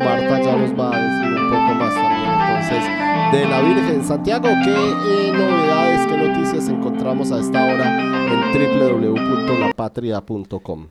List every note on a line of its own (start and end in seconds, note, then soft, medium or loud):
0.00 0.29 C3 medium
0.00 0.29 G3 medium
0.00 0.61 C4 loud
0.32 0.46 C3 medium
0.32 0.46 G3 medium
0.47 0.73 C3 medium
0.47 0.73 A3 medium
0.75 0.90 C3 medium
0.75 0.90 A3 medium
0.91 1.17 C3 medium
0.91 1.17 G3 medium
0.91 1.21 G5 loud
1.20 1.34 C3 medium
1.20 1.35 G3 medium
1.20 1.37 E5 medium
1.36 1.61 C3 medium
1.36 1.62 A3 medium
1.36 1.51 D5 medium
1.53 1.66 A4 medium
1.64 1.79 C3 medium
1.64 1.79 A3 medium
1.64 1.81 E5 medium
1.80 2.05 G2 medium
1.80 2.06 D3 medium
1.80 1.95 D5 loud
1.96 2.10 A4 medium
2.08 2.23 G2 medium
2.08 2.23 D3 medium
2.08 2.24 E4 medium
2.25 2.50 G2 medium
2.25 2.50 E3 medium
2.25 2.39 A4 medium
2.40 2.55 G4 medium
2.51 2.66 G2 medium
2.51 2.67 E3 medium
2.51 2.69 E4 medium
2.68 2.94 G2 medium
2.68 2.94 D3 loud
2.68 2.84 A3 medium
2.85 3.00 E4 medium
2.96 3.11 G2 medium
2.96 3.11 D3 medium
2.96 3.13 D4 medium
3.12 3.38 G2 medium
3.12 3.38 E3 loud
3.12 3.28 A3 medium
3.40 3.55 G2 medium
3.40 3.55 E3 medium
3.40 3.57 A3 loud
3.56 3.82 F2 medium
3.56 3.82 C3 medium
3.56 3.85 A3 loud
3.84 3.99 F2 medium
3.84 3.99 C3 medium
4.00 4.26 F2 medium
4.00 4.26 D3 loud
4.28 4.43 F2 medium
4.28 4.43 D3 medium
4.44 4.70 F2 medium
4.44 4.70 C3 loud
4.44 4.60 G5 loud
4.62 4.75 F5 medium
4.72 4.87 F2 medium
4.72 4.87 C3 medium
4.76 5.33 D#5 medium
4.88 5.14 F2 medium
4.88 5.14 D3 medium
5.16 5.31 F2 medium
5.16 5.32 D3 medium
5.33 5.58 C3 medium
5.33 5.58 G3 medium
5.33 5.48 C5 loud
5.49 5.63 G4 medium
5.61 5.76 C3 medium
5.61 5.76 G3 medium
5.61 6.49 G4 loud
5.77 6.03 C3 medium
5.77 6.03 A3 medium
6.05 6.20 C3 medium
6.05 6.20 A3 medium
6.21 6.47 C3 medium
6.21 6.47 G3 loud
6.49 6.64 C3 medium
6.49 6.64 G3 medium
6.66 6.91 C3 medium
6.66 6.91 A3 loud
6.94 7.08 C3 medium
6.94 7.09 A3 loud
7.10 7.35 C3 medium
7.10 7.35 G3 medium
7.38 7.53 C3 medium
7.38 7.53 G3 medium
7.54 7.79 C3 medium
7.54 7.80 A3 loud
7.54 7.69 G5 loud
7.70 7.84 D#5 loud
7.82 7.97 C3 medium
7.82 7.97 A3 medium
7.82 7.98 G5 medium
7.99 8.24 C3 medium
7.99 8.24 G3 loud
7.99 8.13 D#5 loud
8.13 8.27 C5 medium
8.26 8.41 C3 medium
8.26 8.41 G3 medium
8.26 8.42 A#4 loud
8.43 8.68 C3 medium
8.43 8.68 A3 loud
8.43 8.85 C5 loud
8.71 8.85 C3 medium
8.71 8.86 A3 medium
8.87 9.12 C3 medium
8.87 9.12 G3 medium
9.15 9.29 C3 medium
9.15 9.30 G3 medium
9.15 9.45 D#5 medium
9.31 9.56 C3 medium
9.31 9.56 A3 medium
9.48 9.61 C5 medium
9.59 9.72 C3 medium
9.59 9.72 A3 medium
9.59 9.72 A#4 medium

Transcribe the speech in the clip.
Marta ya nos va a decir un poco más también entonces de la Virgen. Santiago, ¿qué eh, novedades, qué noticias encontramos a esta hora en www.lapatria.com?